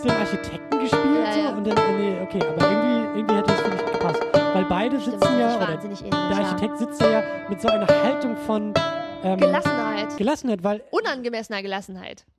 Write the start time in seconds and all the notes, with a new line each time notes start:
Already playing: D4
0.08 E4 A#4
0.72 A4
0.92 D4 A#4
1.71 A#4
1.77 E4 A4
2.41 A#4
2.60 D4 D5
3.29 A4
3.48 E4 A#4
3.58 A#4
3.65 A#4
3.72 A#4
3.79 A#4
3.87 A#4
3.94 A#4
4.01 A#4
4.09 A#4
4.14 A#4
4.21 A#4
4.34 D4 D5
5.22 E4 D5
5.46 D#5
5.61 E5
6.12 D4
7.00 E4 D5
7.45 A#4
7.68 E5
7.89 D4 D5
8.76 E4 E5
9.42 D5
9.65 D4